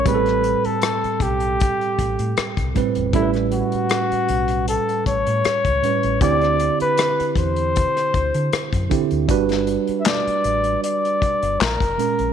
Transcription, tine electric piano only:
X:1
M:4/4
L:1/8
Q:"Swing 16ths" 1/4=78
K:Ador
V:1 name="Tine electric piano"
[A,,G,C_A=A]3 z4 [A,,G,CB] | [A,,G,^CAB]3 z4 [A,,G,CB] | [D,CEG]3 z4 [D,CEG] | [G,DFB]3 z4 [_B,,_A,_D_B] |]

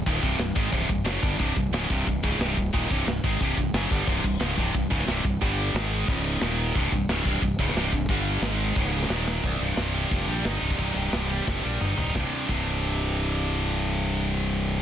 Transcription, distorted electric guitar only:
X:1
M:4/4
L:1/8
Q:1/4=179
K:Cphr
V:1 name="Distorted electric guitar" clef=bass
[E,,B,,E,] [C,,G,,C,] [C,,G,,] [A,,E,A,] [C,,G,,C,] [C,,G,,] [^F,,D,^F,] [G,,=D,G,] | [C,,G,,C,] [C,,G,,] [D,,A,,D,] [C,,G,,C,] [C,,G,,] [D,,A,,D,] [C,,G,,C,] [C,,G,,] | [E,,B,,E,] [C,,G,,C,] [C,,G,,] [A,,E,A,] [C,,G,,C,] [C,,G,,] [^F,,D,^F,] [G,,=D,G,] | [C,,G,,C,] [C,,G,,] [D,,A,,D,] [C,,G,,C,] [C,,G,,] [D,,A,,D,] [C,,G,,C,] [C,,G,,] |
[G,,=D,G,]2 [A,,E,A,]2 [_D,,A,,_D,]2 [E,,B,,E,]2 | [C,,G,,C,] [C,,G,,] [D,,A,,D,] [C,,G,,C,] [C,,G,,] [D,,A,,D,] [C,,G,,C,] [C,,G,,] | [G,,=D,G,]2 [A,,E,A,]2 [_D,,A,,_D,]2 [E,,B,,E,]2 | C,, G,, C, G, G,, G, E C, |
C,, G,, C, G, G,, G, E C, | [C,,G,,C,] z [C,,G,,C,]6- | [C,,G,,C,]8 |]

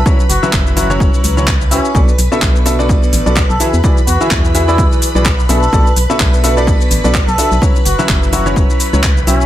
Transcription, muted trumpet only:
X:1
M:4/4
L:1/16
Q:"Swing 16ths" 1/4=127
K:Bdor
V:1 name="Muted trumpet"
z2 F2 z2 F2 z6 C2 | z12 z A z2 | z2 F2 z3 E2 z4 z A2- | A2 z8 z3 A3 |
z2 F2 z2 F2 z6 C2 |]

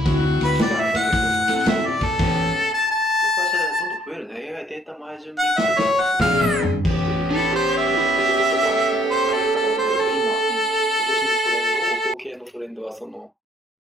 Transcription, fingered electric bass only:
X:1
M:4/4
L:1/8
Q:"Swing" 1/4=98
K:Amix
V:1 name="Fingered electric bass" clef=bass
D,, D,, A,, A,, A,,2 B,, B,, | A,,, z6 z | z6 _B,,, G,, | A,,,8- |
A,,,8 |]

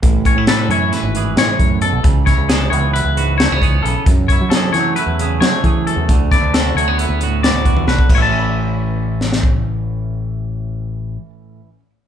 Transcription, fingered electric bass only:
X:1
M:9/8
L:1/16
Q:3/8=89
K:A
V:1 name="Fingered electric bass" clef=bass
A,,,3 A,,3 F,,2 z G,,,3 A,, z F,,3 B,,, | C,,3 C,,3 C,,3 C,,4 C,,3 B,,, z | F,,3 F,3 E,2 z E,,3 F, z E,3 E,, | D,,3 D,,3 D,,3 D,,4 D,,3 B,,, z |
A,,,16- A,,,2- | A,,,16- A,,,2 |]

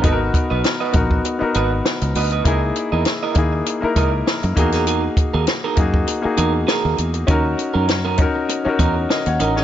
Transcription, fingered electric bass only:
X:1
M:4/4
L:1/16
Q:"Swing 16ths" 1/4=99
K:C#dor
V:1 name="Fingered electric bass" clef=bass
G,,,2 z B,,, z2 A,,,2 z2 G,,,2 z C,, =D,,2 | C,,2 z E,, z2 D,,2 z2 C,,2 z F,, E,,2- | E,,2 z D,, z2 F,,2 z2 E,,2 z D,, E,,2 | D,,2 z F,,4 z3 E,,2 z D,, =A,,,2 |]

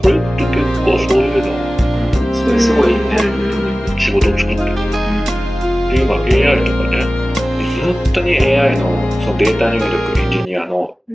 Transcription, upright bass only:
X:1
M:6/8
L:1/8
Q:3/8=57
K:Bbmix
V:1 name="Upright bass" clef=bass
B,,,4- B,,, B,,, | C,,4- C,, G,,, | F,,,4- F,,, A,,, | B,,,4- B,,, A,,, |
B,,,4- B,,, B,,, |]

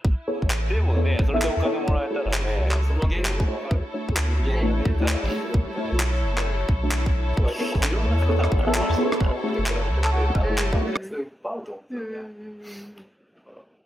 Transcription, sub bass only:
X:1
M:4/4
L:1/16
Q:"Swing 16ths" 1/4=131
K:A
V:1 name="Sub bass" clef=bass
A,,, z2 A,,,3 E,,4 A,,,3 E,, z2 | F,,, z2 F,,,3 C,,4 F,,,4 z2 | D,, z2 D,,3 A,,,4 D,,3 A,,, z2 | B,,, z2 B,,,3 F,,,4 B,,,6 |
A,,, z2 A,,,3 E,,4 A,,,3 E,, z2 | F,,, z2 F,,,3 C,,4 F,,,4 z2 |]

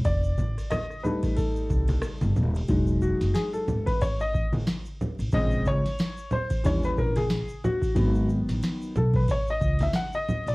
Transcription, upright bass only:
X:1
M:4/4
L:1/16
Q:"Swing 16ths" 1/4=91
K:E
V:1 name="Upright bass" clef=bass
=F,,,2 A,,, z6 z =C,,2 z =G,,, _E,,,2 | E,,,3 F,,, z2 G,,,4- G,,, A,,, z3 A,,, | ^A,,,2 C,, z4 z D,,2 A,,,3 z3 | G,,,3 A,,, z2 B,,,2 z2 C,,2 z3 ^A,,, |]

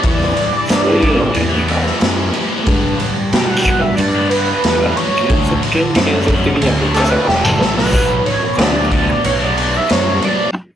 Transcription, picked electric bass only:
X:1
M:4/4
L:1/16
Q:1/4=91
K:Edor
V:1 name="Picked electric bass" clef=bass
E,,2 z2 G,,4 E,,4 F,,2 z2 | G,,2 z2 B,,4 G,,4 E,,2 z2 | D,,2 z2 F,,4 D,,4 E,,, F,,, A,,, B,,, | B,,,2 z2 D,,4 B,,,4 F,,2 z2 |]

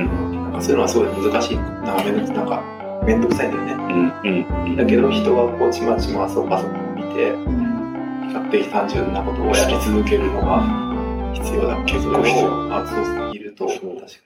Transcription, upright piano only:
X:1
M:3/4
L:1/8
Q:"Swing" 1/4=121
K:C
V:1 name="Upright piano"
F,,2 [F,G,A,]2 z2 | G,,2 [D,G,B,]2 z2 | G,,2 [D,G,B,]2 z2 | F,,2 [F,A,C]2 z2 |
G,,2 [F,G,B]2 z2 | C,2 [CDE]2 z2 | C,2 [G,CE]2 [G,CE]2 | B,,2 [G,A,B,]2 [G,A,B,]2 |
D,2 [A,DF]2 [A,DF]2 |]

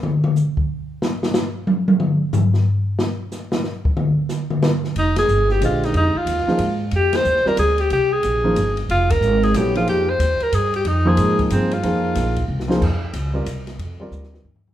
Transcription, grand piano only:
X:1
M:3/4
L:1/8
Q:"Swing" 1/4=183
K:Fdor
V:1 name="Grand piano"
z6 | z6 | z6 | z6 |
z6 | z4 [D,A,Gce]2- | [D,A,Gce] z2 [F,B,EAc] z2 | z3 [G,CFBd] z2 |
z3 [F,B,EAc] z2 | z4 [_G,=B,=E=A_d] [F,_B,_E_Ac]- | [F,B,EAc] z4 z | z [F,B,EAc]3 [F,B,EAc] z |
[F,B,EAc]3 z2 [F,B,EAc] | z3 [G,CFBd] z2 | z [G,CFBd]3 z2 |]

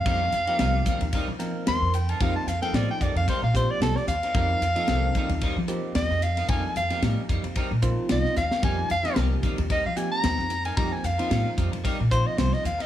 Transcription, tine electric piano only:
X:1
M:4/4
L:1/16
Q:"Swing 16ths" 1/4=112
K:Fmix
V:1 name="Tine electric piano"
[F,B,CEG]2 z [F,B,CEG]4- [F,B,CEG] z2 [F,B,CEB]4 z2 | [F,B,CEG]2 z [F,B,CEA]4- [F,B,CEA] z2 [F,B,CEG]4 z2 | [F,B,CEB]2 z [F,B,CEA]4- [F,B,CEA] z2 [F,B,CEG]4 z2 | [F,B,CEA]2 z [F,B,CEG]4- [F,B,CEG] z2 [F,B,CEF]4 z2 |
[F,B,CEG]2 z [F,B,CEG]4- [F,B,CEG] z2 [F,B,CEG]4 z2 | [F,B,CEG]2 z [F,B,CEF]4- [F,B,CEF] z2 [F,B,CEF]4 z2 |]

